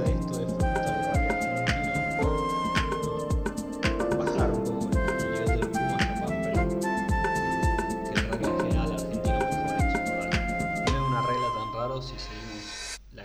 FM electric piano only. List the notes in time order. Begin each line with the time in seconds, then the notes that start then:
Already playing: F3 C#4 D#4 C5
2.19 C4 A4
2.23 D4 A#4
3.84 E4 C5
4.00 F4 D5
4.27 D4 A#4
4.35 G3 E4
4.39 F4 A4
6.51 G3 E4
6.56 F4 C5
8.40 D#3 C#4
8.45 F3 D#4 C5